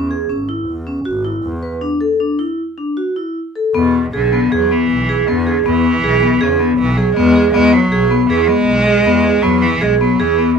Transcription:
Already playing: E2
0.11 G#4
0.30 G#1 C#4
0.49 E4
0.68 E2
0.87 C#4
1.05 G#1 F#4
1.25 E4
1.44 E2
1.63 B4
1.81 D4
2.01 A4
2.20 D4
2.39 E4
2.78 D4
2.97 F#4
3.16 E4
3.55 A4
3.75 E2 B2 B3
4.13 B1 D3 G#4
4.33 B3
4.52 E2 F#3 G#4
4.71 E3 B3
4.91 B1
5.09 G#4
5.28 E2 D3 B3
5.47 G#4
5.66 E2 E3 B3
6.04 B1 G#4
6.22 B3
6.41 E2 C#3 G#4
6.59 D3 B3
6.78 B1 E3
6.97 F#3 G#4
7.15 E2 G#3 B3
7.36 G#4
7.53 E2 G#3 B3
7.72 F#3
7.92 B1 G#4
8.11 B3
8.29 E2 E3 G#4
8.47 G#3 B3
8.67 B1
8.87 G#4
9.05 E2 B3
9.24 G#4
9.42 E2 F#3 B3
9.62 E3
9.81 B1 G#3 G#4
10.00 F#3 B3
10.19 E2 E3 G#4
10.39 B3

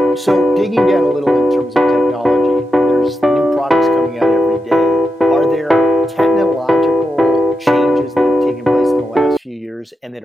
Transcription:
Already playing: D4 F#4 B4
0.28 D4 F#4 B4
0.77 D4 F#4 B4
1.27 D4 F#4 B4
1.76 D4 F#4 B4
2.25 D4 F#4 B4
2.73 D4 F#4 B4
3.23 D4 F#4 D5
3.71 E4 G4 B4
4.21 E4 G4 B4
4.71 E4 G4 B4
5.21 E4 G4 B4
5.70 E4 G4 B4
6.19 E4 G4 B4
6.69 E4 G4 B4
7.18 E4 G4 B4
7.67 D4 F#4 B4
8.16 D4 F#4 B4
8.66 D4 F#4 B4
9.15 D4 F#4 A4

